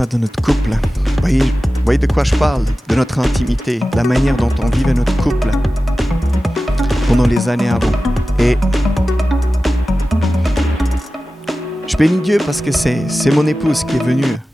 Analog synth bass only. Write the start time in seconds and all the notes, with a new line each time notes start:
0.49 G1
0.72 D1
0.95 G1
1.64 B1
2.33 B1
2.56 F#1
3.24 F#1
3.47 F#1
4.16 F#1
4.39 C#2
4.62 F#1
5.30 F#1
5.99 F#1
6.22 C#2
6.68 F#1
7.82 G1
8.05 D1
8.28 G1
8.96 B1
9.65 B1
9.88 F#1
10.11 E2
10.45 F#1
10.57 D2
10.80 B1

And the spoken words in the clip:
a dans notre couple. Vous voyez, voyez de quoi je parle? De notre intimité, de la manière dont on vivait notre couple pendant les années avant. Et je bénis Dieu parce que c'est, mon épouse qui est venue